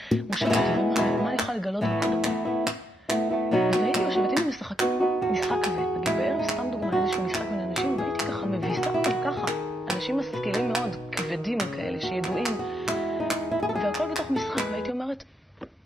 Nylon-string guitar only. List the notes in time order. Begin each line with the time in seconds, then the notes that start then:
0.11 muted nylon-string guitar stroke
0.41 B2 E3 G#3 B3 E4
0.45 B2 E3 G#3 B3 E4
0.50 B2 E3 G#3 B3 E4
0.54 E2 B2 E3 G#3 B3 E4
0.74 E3 G#3 B3 E4
0.96 E2 B2 E3 G#3 B3 E4
1.17 E3 G#3 B3 E4
1.38 muted nylon-string guitar stroke
1.81 A2 E3 A3 B3 E4
2.02 A3 B3 E4
2.24 E3 A3 B3 E4
2.45 A3 B3 E4
2.66 muted nylon-string guitar stroke
3.09 A3 B3 E4
3.30 A3 B3 E4
3.51 B2 F#3 B3 D#4 F#4
3.73 B3 D#4 F#4
3.94 F#3 B3 D#4 F#4
4.15 B3 D#4 F#4
4.37 muted nylon-string guitar stroke
4.80 B3 D#4 F#4
5.00 B3 D#4 F#4
5.21 E2 F#4
5.50 G#4
5.78 F#4
6.06 G#3 E4
6.39 D#4
6.49 D#4
6.82 E4
6.92 E2 F#4
7.14 G#3 B3
7.35 E4
7.77 E3 F#4
7.98 G#4
8.20 G#2
8.42 A2
8.62 B2 D#3 F#4
8.70 G#4
8.77 F#4
8.85 D#3
8.94 E4
9.06 F#4
9.37 G#4
9.48 D#3 A4
9.90 B4
10.33 B2 B4
10.55 D#4 F#4
11.18 D#3
11.61 C#3
11.82 D#3
12.03 E2 F#4
12.25 B3
12.32 G#4
12.59 F#4
12.88 G#3 E4
13.20 D#4
13.30 D#4
13.51 E4
13.63 G#4
13.69 A4
13.73 E2 G#4
14.36 A4
14.57 G#3 B4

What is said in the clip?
מושך אותי, ומה, ומה אני יכולה לגלות בכל דבר. והייתי יושבת, היינו משחקים משחק כזה, נגיד בערב, סתם דוגמה, איזשהו משחק בין אנשים, והייתי ככה מביסה אותם ככה. אנשים משכילים מאוד, כבדים כאלה, שידועים. והכל בתוך משחק, והייתי אומרת,